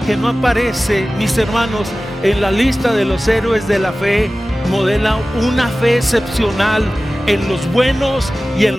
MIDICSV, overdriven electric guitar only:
0, 0, Header, 1, 2, 480
1, 0, Start_track
1, 0, Tempo, 462250
1, 1461, Time_signature, 4, 2, 24, 8
1, 9093, End_track
2, 0, Start_track
2, 0, Title_t, "Overdriven electric guitar"
2, 0, Program_c, 0, 29
2, 8, Note_on_c, 0, 48, 81
2, 16, Note_on_c, 0, 60, 85
2, 488, Note_off_c, 0, 48, 0
2, 492, Note_off_c, 0, 60, 0
2, 492, Note_on_c, 0, 41, 93
2, 496, Note_on_c, 0, 53, 107
2, 807, Note_off_c, 0, 41, 0
2, 811, Note_off_c, 0, 53, 0
2, 812, Note_on_c, 0, 43, 91
2, 817, Note_on_c, 0, 55, 90
2, 969, Note_off_c, 0, 43, 0
2, 973, Note_off_c, 0, 55, 0
2, 974, Note_on_c, 0, 48, 88
2, 977, Note_on_c, 0, 60, 101
2, 1448, Note_off_c, 0, 48, 0
2, 1452, Note_on_c, 0, 43, 84
2, 1455, Note_off_c, 0, 60, 0
2, 1459, Note_on_c, 0, 55, 102
2, 1930, Note_off_c, 0, 43, 0
2, 1934, Note_on_c, 0, 41, 83
2, 1935, Note_off_c, 0, 55, 0
2, 1943, Note_on_c, 0, 53, 88
2, 2406, Note_off_c, 0, 41, 0
2, 2410, Note_on_c, 0, 46, 94
2, 2411, Note_off_c, 0, 53, 0
2, 2415, Note_on_c, 0, 58, 107
2, 2723, Note_off_c, 0, 46, 0
2, 2728, Note_on_c, 0, 48, 75
2, 2731, Note_off_c, 0, 58, 0
2, 2735, Note_on_c, 0, 60, 90
2, 3206, Note_off_c, 0, 48, 0
2, 3210, Note_off_c, 0, 60, 0
2, 3211, Note_on_c, 0, 49, 99
2, 3218, Note_on_c, 0, 61, 101
2, 3371, Note_off_c, 0, 49, 0
2, 3373, Note_on_c, 0, 43, 93
2, 3374, Note_off_c, 0, 61, 0
2, 3378, Note_on_c, 0, 55, 93
2, 3852, Note_off_c, 0, 43, 0
2, 3855, Note_off_c, 0, 55, 0
2, 3856, Note_on_c, 0, 41, 79
2, 3864, Note_on_c, 0, 53, 89
2, 4334, Note_off_c, 0, 41, 0
2, 4338, Note_off_c, 0, 53, 0
2, 4338, Note_on_c, 0, 46, 92
2, 4344, Note_on_c, 0, 58, 110
2, 4652, Note_off_c, 0, 46, 0
2, 4655, Note_off_c, 0, 58, 0
2, 4660, Note_on_c, 0, 48, 94
2, 4666, Note_on_c, 0, 60, 89
2, 5132, Note_off_c, 0, 48, 0
2, 5134, Note_on_c, 0, 49, 98
2, 5135, Note_off_c, 0, 60, 0
2, 5142, Note_on_c, 0, 61, 102
2, 5286, Note_on_c, 0, 38, 90
2, 5292, Note_off_c, 0, 49, 0
2, 5296, Note_off_c, 0, 61, 0
2, 5296, Note_on_c, 0, 50, 96
2, 5767, Note_off_c, 0, 38, 0
2, 5771, Note_on_c, 0, 48, 82
2, 5774, Note_off_c, 0, 50, 0
2, 5783, Note_on_c, 0, 60, 93
2, 6251, Note_off_c, 0, 48, 0
2, 6257, Note_off_c, 0, 60, 0
2, 6257, Note_on_c, 0, 41, 98
2, 6263, Note_on_c, 0, 53, 109
2, 6571, Note_off_c, 0, 41, 0
2, 6574, Note_off_c, 0, 53, 0
2, 6581, Note_on_c, 0, 43, 93
2, 6589, Note_on_c, 0, 55, 89
2, 7052, Note_off_c, 0, 43, 0
2, 7056, Note_off_c, 0, 55, 0
2, 7063, Note_on_c, 0, 44, 85
2, 7066, Note_on_c, 0, 56, 101
2, 7211, Note_off_c, 0, 44, 0
2, 7214, Note_off_c, 0, 56, 0
2, 7215, Note_on_c, 0, 38, 82
2, 7219, Note_on_c, 0, 50, 98
2, 7686, Note_off_c, 0, 38, 0
2, 7691, Note_on_c, 0, 48, 80
2, 7693, Note_off_c, 0, 50, 0
2, 7697, Note_on_c, 0, 60, 101
2, 8165, Note_off_c, 0, 48, 0
2, 8170, Note_on_c, 0, 41, 92
2, 8173, Note_off_c, 0, 60, 0
2, 8177, Note_on_c, 0, 53, 108
2, 8483, Note_off_c, 0, 41, 0
2, 8488, Note_on_c, 0, 43, 78
2, 8491, Note_off_c, 0, 53, 0
2, 8499, Note_on_c, 0, 55, 94
2, 8644, Note_off_c, 0, 43, 0
2, 8648, Note_on_c, 0, 48, 93
2, 8651, Note_off_c, 0, 55, 0
2, 8655, Note_on_c, 0, 60, 107
2, 9093, Note_off_c, 0, 48, 0
2, 9093, Note_off_c, 0, 60, 0
2, 9093, End_track
0, 0, End_of_file